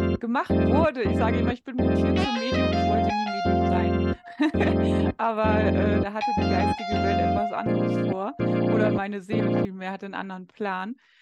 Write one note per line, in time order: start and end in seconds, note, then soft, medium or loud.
0.00 0.15 F2 medium
0.00 0.15 G3 medium
0.00 0.15 A3 medium
0.00 0.15 C4 medium
0.00 0.15 F4 medium
0.50 0.84 F2 medium
0.50 0.84 G3 medium
0.50 0.84 A3 medium
0.50 0.84 C4 medium
0.50 0.84 D#4 loud
1.05 1.51 F2 medium
1.05 1.51 G3 medium
1.05 1.51 A3 medium
1.05 1.51 C4 medium
1.05 1.51 D#4 medium
1.78 2.24 F2 medium
1.78 2.24 G3 medium
1.78 2.24 A3 medium
1.78 2.24 C4 medium
1.78 2.25 D#4 medium
2.17 2.35 G#4 medium
2.36 2.54 C5 medium
2.52 3.09 F2 medium
2.52 3.09 G3 medium
2.52 3.10 A3 medium
2.52 3.10 C4 medium
2.52 3.10 D#4 medium
2.52 2.72 D#5 medium
2.73 3.08 F5 medium
3.10 3.26 G#5 medium
3.28 4.69 F5 medium
3.45 4.12 F2 medium
3.45 4.13 G3 medium
3.45 4.13 A3 medium
3.45 4.13 C4 medium
3.45 4.13 F4 medium
4.54 5.10 F2 medium
4.54 5.10 G3 medium
4.54 5.10 A3 medium
4.54 5.11 C4 medium
4.54 5.11 D#4 medium
5.44 6.03 F2 medium
5.44 6.03 G3 medium
5.44 6.03 A3 medium
5.44 6.03 C4 medium
5.44 6.03 D#4 loud
6.22 6.39 G#5 medium
6.37 6.72 F2 medium
6.37 6.72 G3 medium
6.37 6.72 A3 medium
6.37 6.72 C4 medium
6.37 6.72 D#4 medium
6.42 6.57 F5 medium
6.61 6.77 G#5 medium
6.79 6.94 F5 medium
6.91 7.38 F2 medium
6.91 7.38 G3 medium
6.91 7.38 A3 medium
6.91 7.38 C4 medium
6.91 7.38 D#4 medium
6.96 9.11 F5 medium
7.66 8.12 A#2 medium
7.66 8.12 F3 medium
7.66 8.12 G#3 medium
7.66 8.12 C4 medium
7.66 8.12 D4 medium
8.39 8.97 A#2 medium
8.39 8.97 F3 medium
8.39 8.97 G#3 medium
8.39 8.97 C4 medium
8.39 8.98 D4 medium
9.32 9.65 A#2 medium
9.32 9.65 F3 medium
9.32 9.65 G#3 medium
9.32 9.65 C4 medium
9.32 9.65 D4 medium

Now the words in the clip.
gemacht wurde. Ich sage immer, ich bin mutiert zum Medium. Ich wollte nie Medium sein. Aber äh, da hatte die geistige Welt etwas anderes vor. Oder meine Seele vielmehr hatte einen anderen Plan.